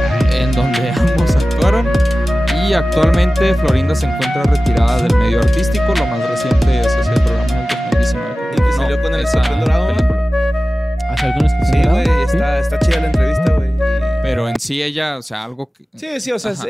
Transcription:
Already playing: 808-style bass A#1, ambient pad C#3 F3 A#3 F4
0.09 808-style bass A#2, flute D#5
0.21 808-style bass A#1, kick, closed hi-hat
0.31 closed hi-hat
0.53 flute F5, closed hi-hat
0.75 clap, closed hi-hat
0.97 808-style bass A#1, flute C#5, kick, cross-stick
1.07 closed hi-hat
1.18 808-style bass A#1, flute B4, soft synth lead D#5, closed hi-hat
1.29 808-style bass A#1, kick
1.40 flute A#4, soft synth lead C#5, closed hi-hat
1.51 closed hi-hat
1.61 808-style bass A#1, flute B4, kick, closed hi-hat
1.84 808-style bass G#1, flute C#5
1.94 808-style bass A#1, kick, closed hi-hat
2.00 closed hi-hat
2.05 closed hi-hat
2.11 closed hi-hat
2.27 flute D#5, closed hi-hat
2.49 soft synth lead D#5, flute F5, clap, closed hi-hat
2.71 flute D#5
2.92 soft synth lead C#5, closed hi-hat
3.03 808-style bass A#1, kick
3.14 808-style bass A#1, soft synth lead F5, kick, closed hi-hat
3.36 flute C#5, closed hi-hat
3.57 flute D#5
3.68 808-style bass F2, kick, closed hi-hat
3.90 808-style bass C#2
4.01 flute F5, closed hi-hat
4.23 flute F#5, clap, closed hi-hat
4.44 808-style bass A#1, flute F5, kick
4.55 closed hi-hat
4.66 808-style bass A#1, closed hi-hat
4.77 808-style bass A#1, kick
4.88 open hi-hat
4.99 808-style bass F3, closed hi-hat
5.10 808-style bass A#1, ambient pad C#3 F3 A#3 F4, flute B4, kick, closed hi-hat
5.31 flute C#5
5.42 808-style bass A#1, kick, closed hi-hat
5.48 closed hi-hat
5.53 closed hi-hat
5.59 closed hi-hat
5.75 flute D#5, closed hi-hat
5.96 soft synth lead D#5, flute F5, clap, closed hi-hat
6.19 flute D#5
6.40 soft synth lead C#5, closed hi-hat
6.51 808-style bass A#1, kick
6.62 808-style bass A#1, soft synth lead F5, kick, closed hi-hat
6.83 flute C#5, closed hi-hat
7.05 808-style bass A#2, flute D#5
7.16 808-style bass A#1, kick, closed hi-hat
7.27 closed hi-hat
7.49 flute F5, closed hi-hat
7.70 clap, closed hi-hat
7.92 808-style bass A#1, flute C#5, kick, cross-stick
8.03 closed hi-hat
8.14 flute B4, soft synth lead D#5
8.36 flute A#4, soft synth lead C#5
8.57 808-style bass A#1, flute B4, kick
8.80 flute C#5
9.01 808-style bass G#1
9.17 808-style bass A#1
9.23 flute D#5
9.34 808-style bass A#1, kick
9.44 flute F5, clap
9.55 808-style bass A#2
9.66 808-style bass A#1, flute D#5, kick
9.88 808-style bass F2
9.99 808-style bass A#1, kick
10.10 808-style bass A#1
10.31 flute C#5
10.53 flute D#5
10.97 flute F5
11.18 flute F#5, clap
11.40 808-style bass A#1, flute F5, kick
11.62 808-style bass A#1
11.73 808-style bass A#1, kick
11.84 808-style bass A#1, kick
12.05 808-style bass A#1, flute B4, kick
12.27 flute C#5
12.70 flute D#5
12.81 808-style bass A#1, kick
12.92 flute F5, clap
13.14 808-style bass A#1, flute D#5, kick
13.36 808-style bass F3
13.47 808-style bass A#1, kick
13.57 808-style bass A#1
13.79 flute C#5
14.01 flute D#5
14.33 808-style bass A#2
14.44 flute F5

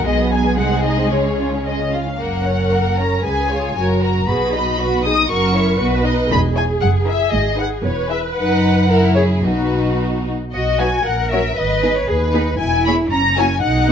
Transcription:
0.04 double bass section B1, cello section B2, violin section G#3 G#4 D#5, viola section G#3 B3
0.18 violin section B3
0.31 violin section D#4 G#5
0.45 violin section B3
0.57 double bass section C2, cello section C3, violin section G#3 F#5, viola section D#4
0.71 violin section C4
0.84 violin section D#4 D#5
0.99 violin section C4
1.11 double bass section C#2, cello section C#3, violin section G#3 C#5, viola section C#4
1.27 violin section C#4
1.41 violin section F4
1.53 violin section C#4
1.66 violin section G#3 D#5
1.81 violin section C#4
1.93 violin section F4 F5
2.06 violin section C#4
2.18 double bass section F#1, cello section F#2, violin section A#3 A#4 F#5, viola section A#4
2.44 violin section C#4 C#5
2.71 violin section A#3 A#4
2.98 violin section C#4 C#5 A#5
3.24 cello section C#2, double bass section C#2, violin section G#4 B4 G#5, viola section G#4
3.51 violin section F4 C#5
3.76 double bass section F#1, cello section F#2, viola section F#4, violin section A#4 C#5 G#5
4.02 violin section F#4 A#4 A#5
4.27 double bass section B1, cello section B2, violin section F#4 B4 B5, viola section G#4
4.53 violin section D#4 D#5, viola section F#4
4.79 violin section F#4 B4, viola section F#4
5.04 violin section D#4 D#5 D#6, viola section G#4
5.30 double bass section F#1, cello section F#2, violin section F#4 A#4 C#6, viola section A#4
5.54 violin section E4 C#5
5.79 double bass section B1, cello section B2, violin section F#4 B4, viola section B4
6.04 violin section D#4 D#5
6.31 double bass section E1, cello section E2, viola section G#4, violin section B5
6.55 violin section E4 C#5 G#5
6.81 double bass section F#1, cello section F#2, violin section F#5
7.06 violin section E4 A#4 E5
7.32 double bass section G#1, cello section G#2, violin section D#5
7.57 violin section D#4 B4 F#5
7.84 double bass section E1, cello section E2, viola section B4, violin section C#5
8.09 violin section E4 G#4 E5
8.36 double bass section F#1, cello section F#2, violin section D#4 B4 F#5
8.89 violin section E4 A#4, viola section A#4
9.15 viola section G#4, violin section G#4 C#5
9.42 double bass section B1, cello section B2, violin section D#4 F#4 B4, viola section F#4
10.52 double bass section B1, cello section F#4, violin section D#5
10.78 viola section F#3 D#4, violin section F#4 B4 G#5
11.05 double bass section A#1, cello section A#4, violin section F#5
11.31 viola section F#3 C#4, violin section F#4 C#5 E5
11.56 double bass section G#1, cello section B4, violin section D#5
11.83 viola section B3 D#4, violin section G#4 B4
11.96 violin section C#5
12.08 double bass section D#2, cello section G#4, violin section B4
12.33 viola section B3 D#4, cello section D#4, violin section G#4 B4
12.59 double bass section E1, cello section E4, violin section G#5
12.85 viola section B3 E4, violin section G#4 C#5 B5
13.11 double bass section F#1, cello section C#4, violin section A#5
13.36 viola section A#3 E4, violin section F#4 C#5 G#5
13.62 double bass section B1, cello section D#4, violin section F#5
13.87 viola section B3 D#4

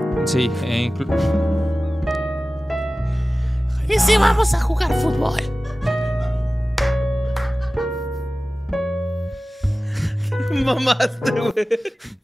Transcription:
Already playing: grand piano D#3 G#3 A#3 F#4 D5 D#5 F5
0.12 upright bass F#2
0.16 grand piano A#4
1.06 upright bass D#2, grand piano D#3 G3 C#4
1.11 grand piano E4 C#5
2.02 upright bass C#2
2.07 grand piano D#5
2.70 grand piano E5
2.97 upright bass B1
3.92 upright bass A#1
3.97 grand piano G#5
4.87 upright bass G#1, grand piano C#3 A#3 B3 F#4 F#5
5.82 upright bass A#1
5.86 grand piano D#5
6.78 upright bass B1, grand piano C#5
7.74 upright bass C#2, grand piano A#4
8.69 upright bass F2
8.73 grand piano C#5
9.32 muted upright bass stroke
9.63 upright bass G#2
10.32 grand piano B4
10.59 upright bass A#2
11.22 grand piano D3 A#3 B3 G#4

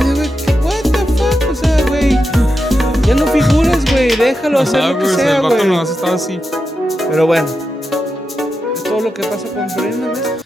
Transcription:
Already playing: fm bass C#2, ambient pad C#4 G#4 D#5, synth stab E4 G#4 B4 D#5
0.00 cross-stick, shaker
0.15 closed hi-hat, shaker
0.24 open hi-hat
0.38 closed hi-hat, shaker
0.47 ambient pad B3, synth stab D4 F#4 A4 C#5, finger snap, kick, shaker
0.60 ambient pad C#5, shaker
0.66 ambient pad F#4
0.71 open hi-hat
0.84 fm bass B1, closed hi-hat, shaker
0.94 synth stab D4 F#4 A4 C#5, cross-stick, shaker
1.08 fm bass B1, closed hi-hat, shaker
1.17 soft synth lead B4, open hi-hat
1.31 finger snap, kick, closed hi-hat, shaker
1.40 synth stab D4 F#4 A4 C#5, soft synth lead B4, shaker
1.55 soft synth lead B4, shaker
1.64 fm bass B1, kick, open hi-hat
1.78 synth stab D4 F#4 A4 C#5, closed hi-hat, shaker
1.86 cross-stick, shaker
2.01 fm bass A1, closed hi-hat, shaker
2.10 fm bass G#1, ambient pad G#4, soft synth lead F#5, open hi-hat
2.24 ambient pad D#5, soft synth lead F#5, closed hi-hat, shaker
2.33 synth stab B3 D#4 F#4 A#4, finger snap, kick, shaker
2.38 ambient pad A#5
2.47 shaker
2.57 soft synth lead D#5, open hi-hat
2.71 fm bass G#1, soft synth lead C#5, closed hi-hat, shaker
2.80 synth stab B3 D#4 F#4 A#4, cross-stick, shaker
2.94 fm bass G#1, cross-stick, closed hi-hat, shaker
3.03 soft synth lead D#5, kick, open hi-hat
3.17 finger snap, closed hi-hat, shaker
3.26 synth stab B3 D#4 F#4 A#4, shaker
3.41 shaker
3.50 finger snap, kick, open hi-hat
3.64 fm bass G#1, closed hi-hat, shaker
3.73 cross-stick, shaker
3.86 synth stab B3 D#4 F#4 B4, kick, clap, closed hi-hat, shaker
3.97 open hi-hat
4.10 clap, closed hi-hat, shaker
4.20 ambient pad D#4, synth stab F#4 A#4 C#5 F5, shaker
4.29 ambient pad A#4
4.34 shaker
4.56 shaker
4.66 synth stab F#4 A#4 C#5 F5, shaker
4.80 shaker
4.89 soft synth lead D#5
5.04 shaker
5.12 synth stab F#4 A#4 C#5 F5, soft synth lead D#5, shaker
5.27 soft synth lead D#5, shaker
5.50 synth stab F#4 A#4 C#5 F5, shaker
5.59 shaker
5.74 shaker
5.83 ambient pad C#4, soft synth lead B4
5.97 soft synth lead B4, shaker
6.06 synth stab E4 G#4 B4 D#5, soft synth lead F#4, ambient pad G#4, shaker
6.20 soft synth lead F#4, shaker
6.44 shaker
6.52 synth stab E4 G#4 B4 D#5, shaker
6.66 shaker
6.75 soft synth lead F#4
6.90 shaker
6.99 synth stab E4 G#4 B4 D#5, soft synth lead F#4, shaker
7.13 shaker
7.22 soft synth lead F#4
7.35 synth stab E4 G#4 B4 D#5, soft synth lead F#4, shaker
7.47 shaker
7.59 shaker
7.83 shaker
7.92 ambient pad B3, synth stab D4 F#4 A4 C#5, shaker
8.06 shaker
8.15 ambient pad F#4
8.29 shaker
8.35 synth stab D4 F#4 A4 C#5, ambient pad C#5
8.39 shaker
8.52 shaker
8.62 soft synth lead B4
8.76 shaker
8.85 synth stab D4 F#4 A4 C#5, soft synth lead B4, shaker
8.99 soft synth lead B4, shaker
9.22 synth stab D4 F#4 A4 C#5, shaker
9.31 shaker
9.46 shaker
9.55 ambient pad G#4, soft synth lead F#5
9.69 soft synth lead F#5, shaker
9.73 ambient pad D#5
9.78 synth stab B3 D#4 F#4 A#4, shaker
9.92 shaker
10.01 soft synth lead D#5
10.14 soft synth lead C#5, shaker
10.24 synth stab B3 D#4 F#4 A#4, shaker
10.38 shaker

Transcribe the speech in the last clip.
Sí, güey, que what the fuck, o sea, güey. Ya no figuras, güey, déjalo hacer Ajá, lo que güey, sea, el vato güey. nomás estaba así. Pero bueno. Es todo lo que pasa con Florinda Mesa.